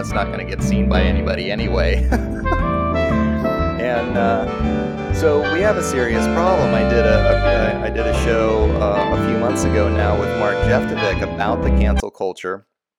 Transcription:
0.09 upright bass B1, hollow-body jazz guitar B2 F#3 A3 D4, saxophone section F#3 B3 D4 A4
0.59 upright bass C2, hollow-body jazz guitar B2 F#3 A3 D4
0.92 grand piano F#3 A3 B3 D4 A4, saxophone section F#3 B3 D4 B4
1.08 upright bass D2, hollow-body jazz guitar B2 F#3 A3 D4
1.58 upright bass B1, hollow-body jazz guitar B2 F#3 A3 D4
2.08 upright bass A1, hollow-body jazz guitar A2 G3 C4 E4
2.25 upright bass G1
2.42 upright bass E1, trumpet C5
2.58 upright bass E2, hollow-body jazz guitar A2 G3 C4 E4, trumpet D5
2.91 grand piano F#3 C4 D4 E4 A4, trumpet E5
3.08 upright bass D2, hollow-body jazz guitar D3 F#3 C4 E4, trumpet C5
3.42 grand piano F#3 C4 D4 E4 A4, trumpet E5, muted upright bass stroke
3.58 upright bass E2, hollow-body jazz guitar D3 F#3 C4 E4
3.94 saxophone section E3 G3 A3 C4 D4 F#4 B4
4.09 upright bass G2, hollow-body jazz guitar G2 F#3 B3 D4, grand piano G3 B3 D4 F#4 B4
4.13 saxophone section D3 F#3 B3 G4
4.26 upright bass F#2
4.42 upright bass D2
4.47 saxophone section F#3 B3 D4 A4
4.59 upright bass D2, hollow-body jazz guitar G2 F#3 B3 D4
4.63 saxophone section D3 F#3 B3 G4
4.96 saxophone section D3 F#3 B3 G4
5.09 upright bass F#2, hollow-body jazz guitar G2 F#3 B3 D4
5.13 saxophone section G3 D4 F#4 B4
5.42 trumpet section F#4 B4 D5 G5, muted upright bass stroke
5.59 upright bass E2, hollow-body jazz guitar G2 F#3 B3 D4, saxophone section A4
5.63 saxophone section F#3 B3 D4
5.96 saxophone section G3 D4 F#4 B4
6.09 upright bass D2, hollow-body jazz guitar D3 A3 C4 F4
6.13 saxophone section A3 D4 F4 C5
6.46 saxophone section C4 F4 A4 D5
6.58 upright bass C2, hollow-body jazz guitar D3 A3 C4 F4
7.10 upright bass G1, hollow-body jazz guitar G3 B3 F4 G#4
7.44 grand piano G3 B3 D4 F4 G#4, trumpet section G4 B4 F5 G#5
7.60 upright bass B1, hollow-body jazz guitar G3 B3 F4 G#4
7.98 saxophone section B3 F4 G#4 D5
8.10 upright bass C2, hollow-body jazz guitar C3 E3 A3, saxophone section A3 E4 G4
8.14 hollow-body jazz guitar D4, saxophone section C5
8.47 saxophone section G3 C4 E4 B4
8.60 upright bass D2, hollow-body jazz guitar C3 E3 A3
8.64 hollow-body jazz guitar D4
8.95 grand piano G3 C4 D4 E4 A4, trumpet section E4 C5 D5 A5
9.11 upright bass G2, hollow-body jazz guitar C3 E3 A3, saxophone section G3 D4 E4 A4
9.15 hollow-body jazz guitar D4
9.46 grand piano G3 C4 D4 E4 A4, saxophone section A3 E4 G4 C5
9.62 upright bass E2, hollow-body jazz guitar C3 E3 A3 D4
9.98 saxophone section A3 D4 F4 B4
10.12 upright bass B2, hollow-body jazz guitar B2 F3 A3 D4
10.62 upright bass A2, hollow-body jazz guitar B2 F3 A3 D4
10.96 trumpet section E4 C5 D5 G#5
11.12 upright bass E2, hollow-body jazz guitar E3 C4 D4
11.16 hollow-body jazz guitar G#4
11.46 grand piano G#3 C4 D4 E4 B4
11.62 upright bass C2, hollow-body jazz guitar E3 C4 D4 G#4
11.96 trumpet section D4 B4 C5 G5

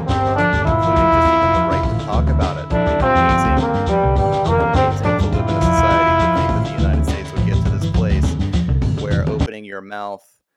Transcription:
0.06 fingered electric bass G1, bassoon C3, clean electric guitar D3, trombone C4, tenor saxophone C4, snare, closed hi-hat, shekere
0.25 snare, closed hi-hat, shekere
0.36 bassoon D3, clean electric guitar F3, trombone D4, tenor saxophone D4, closed hi-hat
0.53 fingered electric bass G1, clean electric guitar G3, high conga, shekere
0.65 bassoon E3, trombone E4, tenor saxophone F4, kick, closed hi-hat, low conga, shekere
0.82 clean electric guitar E3, closed hi-hat, shekere
0.96 fingered electric bass F1, clean electric guitar F3, kick, closed hi-hat, shekere
1.12 fingered electric bass E1, kick
1.25 muted clean electric guitar stroke, snare, closed hi-hat, high conga, shekere
1.40 fingered electric bass F1, snare, closed hi-hat, shekere
1.54 clean electric guitar F3, closed hi-hat, shekere
1.70 fingered electric bass F1, clean electric guitar D3, snare, closed hi-hat
1.83 fingered electric bass A1, kick, open hi-hat, high conga, low conga, shekere
1.99 clean electric guitar D3, shekere
2.12 fingered electric bass D2, clean electric guitar E3, closed hi-hat, high conga, low conga, shekere
2.27 closed hi-hat, high conga
2.41 clean electric guitar D3, snare, closed hi-hat, shekere
2.57 shekere
2.70 bassoon D3, clean electric guitar F3, trombone D4, tenor saxophone E4, kick, closed hi-hat, low conga
2.86 clean electric guitar G3, high conga, shekere
2.99 bassoon C3, trombone C4, tenor saxophone F4, kick, closed hi-hat, low conga, shekere
3.15 fingered electric bass F2, clean electric guitar E3, shekere
3.29 fingered electric bass G1, clean electric guitar F3, kick, closed hi-hat, shekere
3.44 fingered electric bass D2, kick, closed hi-hat
3.57 bassoon A#2, clean electric guitar D3, trombone A#3, tenor saxophone A#3, snare, closed hi-hat, high conga, shekere
3.73 fingered electric bass G2, snare, closed hi-hat, shekere
3.86 bassoon G2, clean electric guitar F3, tenor saxophone G3, trombone G3, closed hi-hat, shekere
4.03 fingered electric bass C2, clean electric guitar D3
4.15 fingered electric bass G1, bassoon G2, tenor saxophone G3, trombone G3, kick, open hi-hat, high conga, low conga, shekere
4.32 muted clean electric guitar stroke, snare, closed hi-hat, high conga, shekere
4.45 fingered electric bass F1, bassoon A#2, clean electric guitar E3, trombone A#3, tenor saxophone A#3, closed hi-hat, high conga, shekere
4.60 muted fingered electric bass stroke, high conga
4.74 fingered electric bass G1, bassoon C3, clean electric guitar D3, trombone C4, tenor saxophone C4, snare, closed hi-hat, shekere
4.90 snare, closed hi-hat, shekere
5.03 bassoon D3, clean electric guitar F3, trombone D4, tenor saxophone D4, snare, closed hi-hat, low conga
5.19 fingered electric bass G2, clean electric guitar G3, high conga, shekere
5.32 bassoon E3, trombone E4, tenor saxophone F4, kick, closed hi-hat, low conga, shekere
5.48 clean electric guitar E3, snare, closed hi-hat, high conga, shekere
5.61 fingered electric bass F1, clean electric guitar F3, kick, closed hi-hat, shekere
5.77 fingered electric bass E1, kick
5.90 clean electric guitar E3, snare, closed hi-hat, high conga, shekere
6.06 fingered electric bass F1, closed hi-hat, shekere
6.19 clean electric guitar F3, closed hi-hat, shekere
6.35 fingered electric bass F1, clean electric guitar D3, snare, closed hi-hat
6.49 fingered electric bass A1, kick, open hi-hat, high conga, low conga, shekere
6.65 clean electric guitar D3, shekere
6.78 fingered electric bass D2, clean electric guitar E3, closed hi-hat, high conga, shekere
6.93 closed hi-hat, high conga
7.07 clean electric guitar D3, snare, closed hi-hat, shekere
7.24 snare, shekere
7.36 fingered electric bass A1, clean electric guitar F3, kick, snare, closed hi-hat
7.52 clean electric guitar G3, high conga, shekere
7.65 fingered electric bass G1, kick, closed hi-hat, low conga, shekere
7.82 clean electric guitar E3, shekere
7.94 fingered electric bass G1, clean electric guitar F3, kick, closed hi-hat, shekere
8.10 fingered electric bass D2, kick, snare, closed hi-hat
8.23 clean electric guitar D3, snare, closed hi-hat, high conga, shekere
8.39 fingered electric bass G2, snare, closed hi-hat, shekere
8.53 clean electric guitar F3, snare, closed hi-hat, shekere
8.68 fingered electric bass C2, clean electric guitar D3
8.82 fingered electric bass G1, kick, open hi-hat, high conga, low conga, shekere
8.97 clean electric guitar D3, closed hi-hat, high conga, shekere
9.11 fingered electric bass F1, clean electric guitar E3, closed hi-hat, high conga, low conga, shekere
9.27 muted fingered electric bass stroke, high conga
9.39 fingered electric bass G1, clean electric guitar D3, snare, closed hi-hat, shekere

